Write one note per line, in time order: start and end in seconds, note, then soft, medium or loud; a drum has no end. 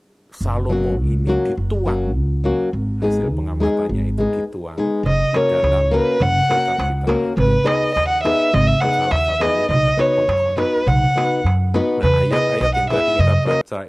0.41 1.01 F#1 medium
0.69 0.94 F#3 soft
0.69 0.94 A#3 soft
0.69 0.95 C#4 soft
0.69 0.96 F#4 medium
1.01 1.35 C#2 medium
1.27 1.52 F#3 medium
1.27 1.53 A#3 medium
1.27 1.53 C#4 soft
1.27 1.53 F#4 medium
1.57 2.16 F#1 medium
1.86 2.10 F#3 soft
1.86 2.10 A#3 soft
1.86 2.11 C#4 soft
1.86 2.11 F#4 medium
2.16 2.50 C#2 medium
2.44 2.68 F#3 medium
2.44 2.69 A#3 medium
2.44 2.69 C#4 soft
2.44 2.69 F#4 medium
2.73 3.30 G#1 medium
3.02 3.27 G#3 soft
3.02 3.27 B3 soft
3.02 3.27 D#4 soft
3.02 3.28 G#4 medium
3.30 3.65 D#2 medium
3.60 3.85 G#3 medium
3.60 3.85 B3 soft
3.60 3.85 D#4 medium
3.60 3.86 G#4 medium
3.89 4.24 G#1 medium
4.18 4.43 G#3 soft
4.18 4.44 B3 soft
4.18 4.43 D#4 soft
4.18 4.44 G#4 medium
4.78 5.02 G#3 medium
4.78 5.01 B3 medium
4.78 5.02 D#4 medium
4.78 5.02 G#4 medium
5.03 5.22 F#1 medium
5.03 5.38 D#5 medium
5.03 darbuka dum medium
5.21 darbuka tek soft
5.34 5.59 A#3 soft
5.34 5.59 C#4 soft
5.34 5.60 F#4 soft
5.34 5.60 A#4 medium
5.34 5.94 C#5 medium
5.34 darbuka tek medium
5.63 5.98 C#2 medium
5.63 darbuka tek medium
5.91 6.16 A#3 medium
5.91 6.17 C#4 soft
5.91 6.17 F#4 medium
5.91 6.17 A#4 medium
5.91 6.24 B4 medium
6.06 darbuka tek soft
6.20 6.39 F#1 medium
6.20 6.80 F#5 medium
6.20 darbuka dum medium
6.36 darbuka tek soft
6.49 6.74 A#3 medium
6.49 6.75 C#4 soft
6.49 6.75 F#4 soft
6.49 6.75 A#4 medium
6.49 darbuka tek medium
6.78 7.14 C#2 medium
6.78 darbuka tek medium
7.07 7.32 A#3 medium
7.07 7.33 C#4 medium
7.07 7.32 F#4 medium
7.07 7.33 A#4 medium
7.07 darbuka tek medium
7.25 darbuka tek soft
7.37 7.55 G#1 medium
7.37 7.67 B4 medium
7.37 darbuka dum medium
7.53 darbuka tek soft
7.64 7.90 B3 medium
7.64 7.90 D#4 soft
7.64 7.90 G#4 soft
7.64 7.90 B4 medium
7.64 7.94 D#5 medium
7.64 darbuka tek medium
7.94 8.31 D#2 medium
7.94 8.08 D#5 medium
7.94 darbuka tek medium
8.08 8.23 F#5 medium
8.23 8.49 B3 medium
8.23 8.49 D#4 medium
8.23 8.50 G#4 medium
8.23 8.50 B4 medium
8.23 8.55 E5 medium
8.23 darbuka tek medium
8.40 darbuka tek soft
8.54 8.71 G#1 medium
8.54 8.68 D#5 medium
8.54 darbuka dum loud
8.67 8.82 E5 medium
8.67 darbuka tek soft
8.80 9.07 B3 medium
8.80 9.07 D#4 soft
8.80 9.13 F#5 medium
8.80 darbuka tek medium
8.84 9.08 G#4 soft
8.84 9.08 B4 medium
9.11 9.46 D#2 medium
9.11 9.43 E5 medium
9.11 darbuka tek medium
9.26 darbuka tek soft
9.40 9.65 B3 medium
9.40 9.65 D#4 soft
9.40 9.66 G#4 medium
9.40 9.66 B4 medium
9.40 9.70 D#5 medium
9.40 darbuka tek medium
9.58 darbuka tek soft
9.69 9.87 B1 medium
9.69 10.02 D#5 medium
9.69 darbuka dum medium
9.87 darbuka tek soft
9.97 10.22 B3 medium
9.97 10.23 D#4 soft
9.97 10.23 F#4 soft
9.97 10.23 B4 medium
9.97 10.58 C#5 medium
9.97 darbuka tek medium
10.28 10.63 F#2 medium
10.28 darbuka tek medium
10.57 10.81 B3 medium
10.57 10.81 D#4 soft
10.57 10.82 F#4 medium
10.57 10.82 B4 medium
10.57 10.89 B4 medium
10.57 darbuka tek medium
10.74 darbuka tek soft
10.87 11.04 B1 medium
10.87 11.45 F#5 medium
10.87 darbuka dum medium
11.03 darbuka tek soft
11.16 11.40 B3 soft
11.16 11.40 D#4 soft
11.16 11.40 F#4 medium
11.16 11.41 B4 medium
11.16 darbuka tek medium
11.44 11.79 F#2 medium
11.44 darbuka tek medium
11.74 11.98 B3 medium
11.74 11.98 D#4 medium
11.74 11.98 F#4 medium
11.74 11.99 B4 medium
11.74 darbuka tek medium
11.90 darbuka tek soft
12.02 12.20 E2 medium
12.02 12.29 B4 medium
12.02 darbuka dum medium
12.19 darbuka tek soft
12.30 12.55 B3 medium
12.30 12.55 E4 soft
12.30 12.56 G#4 soft
12.30 12.56 B4 medium
12.30 12.59 D#5 medium
12.30 darbuka tek medium
12.60 12.95 B1 medium
12.60 12.74 D#5 medium
12.60 darbuka tek medium
12.74 12.88 F#5 medium
12.90 13.14 B3 medium
12.90 13.14 E4 medium
12.90 13.15 G#4 medium
12.90 13.15 B4 medium
12.90 13.21 E5 medium
12.90 darbuka tek medium
13.07 darbuka tek soft
13.19 13.36 F#2 medium
13.19 13.48 D#5 medium
13.19 darbuka dum medium
13.37 darbuka tek soft
13.46 13.62 A#3 soft
13.46 13.62 C#4 soft
13.46 13.62 F#4 soft
13.46 13.62 A#4 soft
13.46 13.62 D#5 medium
13.51 darbuka tek medium